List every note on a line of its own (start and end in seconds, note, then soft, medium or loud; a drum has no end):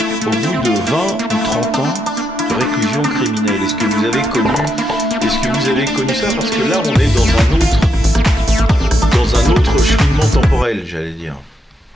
0.00 6.94 A3 medium
0.00 6.98 D4 medium
0.00 0.17 E4 loud
0.11 0.15 A3 medium
0.22 0.34 A3 medium
0.22 closed hi-hat medium
0.32 0.39 A#3 medium
0.32 0.50 E4 medium
0.32 closed hi-hat medium
0.43 0.50 C4 medium
0.43 closed hi-hat medium
0.54 0.61 C4 medium
0.65 0.77 F4 medium
0.65 closed hi-hat medium
0.76 closed hi-hat medium
0.87 0.91 A#3 medium
0.87 1.10 E4 medium
0.87 closed hi-hat medium
1.08 closed hi-hat medium
1.19 1.26 A#3 loud
1.19 closed hi-hat medium
1.30 1.40 A3 medium
1.30 1.53 E4 medium
1.30 closed hi-hat medium
1.41 1.45 A3 medium
1.52 1.64 A3 medium
1.52 closed hi-hat medium
1.63 1.69 A#3 medium
1.63 closed hi-hat medium
1.74 1.80 C4 medium
1.74 1.91 D4 medium
1.74 closed hi-hat medium
1.85 1.91 C4 medium
1.95 closed hi-hat medium
2.06 2.24 D4 medium
2.06 closed hi-hat medium
2.17 2.21 A#3 medium
2.17 closed hi-hat medium
2.39 2.51 E4 medium
2.39 closed hi-hat medium
2.50 2.56 A#3 loud
2.50 closed hi-hat medium
2.61 2.71 A3 medium
2.61 2.84 D4 medium
2.61 closed hi-hat medium
2.72 2.76 A3 medium
2.82 2.95 A3 medium
2.82 closed hi-hat medium
2.93 3.00 A#3 medium
2.93 closed hi-hat medium
3.04 3.11 C4 medium
3.04 3.27 D4 medium
3.04 closed hi-hat medium
3.15 3.22 C4 medium
3.26 closed hi-hat medium
3.37 closed hi-hat medium
3.48 3.52 A#3 medium
3.48 3.65 E4 medium
3.48 closed hi-hat medium
3.69 closed hi-hat loud
3.80 3.87 A#3 loud
3.80 3.98 E4 medium
3.80 closed hi-hat medium
3.91 4.01 A3 medium
3.91 closed hi-hat medium
4.02 4.06 A3 medium
4.13 4.25 A3 medium
4.13 4.24 F4 medium
4.13 closed hi-hat medium
4.24 4.30 A#3 medium
4.24 closed hi-hat medium
4.35 4.41 C4 medium
4.35 4.58 E4 medium
4.35 closed hi-hat medium
4.45 4.52 C4 medium
4.56 closed hi-hat medium
4.67 closed hi-hat medium
4.78 4.82 A#3 medium
4.78 5.01 E4 medium
4.78 closed hi-hat medium
5.00 closed hi-hat medium
5.11 5.17 A#3 loud
5.11 closed hi-hat medium
5.21 5.31 A3 medium
5.21 5.39 E4 loud
5.21 closed hi-hat medium
5.32 5.36 A3 medium
5.43 5.56 A3 medium
5.43 closed hi-hat loud
5.54 5.61 A#3 medium
5.54 5.72 E4 medium
5.54 closed hi-hat medium
5.65 5.72 C4 medium
5.65 closed hi-hat medium
5.76 5.82 C4 medium
5.87 5.98 D4 medium
5.87 closed hi-hat medium
5.98 closed hi-hat medium
6.08 6.12 A#3 medium
6.08 6.32 C4 medium
6.08 closed hi-hat medium
6.08 swell medium
6.30 6.37 A#3 medium
6.30 closed hi-hat loud
6.41 6.48 A#3 medium
6.41 closed hi-hat medium
6.52 6.75 A3 medium
6.52 6.62 A#3 loud
6.52 closed hi-hat medium
6.63 6.67 A#3 medium
6.74 6.80 A3 medium
6.74 closed hi-hat loud
6.85 6.94 A3 medium
6.85 closed hi-hat medium
6.95 7.05 A3 medium
6.95 10.62 A3 medium
6.95 7.13 E4 medium
6.95 10.45 A4 medium
6.95 kick loud
6.95 closed hi-hat medium
6.95 crash loud
6.95 sub drop medium
7.06 7.13 A1 medium
7.06 7.10 A3 medium
7.17 7.24 A1 loud
7.17 7.30 A3 medium
7.17 cross-stick soft
7.17 open hi-hat loud
7.28 7.35 A1 medium
7.28 7.35 A#3 medium
7.28 7.45 E4 medium
7.28 closed hi-hat medium
7.39 7.46 C4 medium
7.39 kick loud
7.39 cross-stick medium
7.39 clap loud
7.39 closed hi-hat medium
7.50 7.57 G1 medium
7.50 7.56 C4 medium
7.61 7.68 A1 loud
7.61 7.72 F4 medium
7.61 cross-stick soft
7.61 open hi-hat loud
7.72 7.79 A1 medium
7.72 closed hi-hat medium
7.82 7.86 A#3 medium
7.82 8.06 E4 medium
7.82 kick loud
7.82 closed hi-hat medium
7.93 8.00 A1 medium
7.93 cross-stick soft
8.04 8.11 A1 loud
8.04 open hi-hat loud
8.15 8.22 A1 medium
8.15 8.22 A#3 loud
8.15 cross-stick medium
8.15 closed hi-hat medium
8.26 8.36 A3 medium
8.26 8.49 E4 medium
8.26 kick loud
8.26 clap loud
8.26 closed hi-hat medium
8.37 8.44 A1 medium
8.37 8.41 A3 medium
8.37 cross-stick soft
8.48 8.55 A1 loud
8.48 8.60 A3 medium
8.48 open hi-hat loud
8.58 8.66 A1 medium
8.58 8.65 A#3 medium
8.58 closed hi-hat medium
8.69 8.76 C4 medium
8.69 8.87 D4 loud
8.69 kick loud
8.69 cross-stick soft
8.69 closed hi-hat medium
8.80 8.87 A1 medium
8.80 8.87 C4 medium
8.91 8.98 A#1 loud
8.91 cross-stick medium
8.91 open hi-hat loud
9.02 9.09 A1 medium
9.02 9.19 D4 medium
9.02 closed hi-hat medium
9.13 9.17 A#3 medium
9.13 kick loud
9.13 cross-stick soft
9.13 clap loud
9.13 closed hi-hat medium
9.24 9.31 A1 medium
9.35 9.42 A1 loud
9.35 9.46 E4 medium
9.35 open hi-hat loud
9.45 9.53 A1 medium
9.45 9.52 A#3 loud
9.45 cross-stick soft
9.45 closed hi-hat medium
9.56 9.66 A3 medium
9.56 9.79 D4 medium
9.56 kick loud
9.56 closed hi-hat medium
9.67 9.74 A1 medium
9.67 9.71 A3 medium
9.67 cross-stick medium
9.78 9.85 A1 loud
9.78 9.90 A3 medium
9.78 open hi-hat loud
9.89 9.96 A1 loud
9.89 9.96 A#3 medium
9.89 cross-stick soft
9.89 closed hi-hat medium
10.00 10.06 C4 medium
10.00 10.23 D4 loud
10.00 kick loud
10.00 clap loud
10.00 closed hi-hat medium
10.11 10.18 A1 medium
10.11 10.17 C4 medium
10.22 10.29 A2 loud
10.22 cross-stick soft
10.22 open hi-hat loud
10.32 10.40 A1 loud
10.32 closed hi-hat medium
10.43 10.47 A#3 medium
10.43 10.62 E4 medium
10.43 10.61 E4 loud
10.43 kick loud
10.43 cross-stick medium
10.43 closed hi-hat medium
10.54 10.61 A1 medium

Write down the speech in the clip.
au bout de 20 ou 30 ans de réclusion criminelle? Est-ce que vous avez connu, est-ce que vous avez connu ça? Parce que là, on est dans un autre, euh, dans cheminement temporel, j'allais dire.